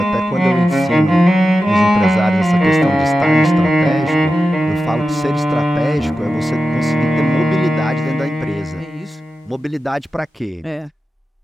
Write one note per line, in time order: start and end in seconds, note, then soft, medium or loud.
0.00 0.34 G#3 medium
0.35 0.53 F#3 medium
0.52 0.71 F3 medium
0.72 0.89 C#3 medium
0.90 0.97 D#3 loud
1.09 1.27 F3 medium
1.27 1.65 F#3 loud
1.65 2.02 G#3 loud
2.03 2.42 F#3 medium
2.41 2.62 F3 loud
2.63 2.82 D#3 medium
2.82 3.23 C#3 medium
3.22 3.43 D#3 loud
3.44 3.65 F3 medium
3.65 3.86 D#3 medium
3.85 4.07 C#3 medium
4.07 4.30 D#3 loud
4.30 4.52 F3 medium
4.52 4.99 D#3 medium
4.99 5.99 D3 medium
5.98 6.20 D#2 medium
6.19 8.10 A#2 medium
6.19 9.31 D#3 medium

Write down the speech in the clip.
Até quando eu ensino para os empresários essa questão de estar no estratégico, eu falo que ser estratégico é você conseguir ter mobilidade dentro da empresa. É isso. Mobilidade para quê? É.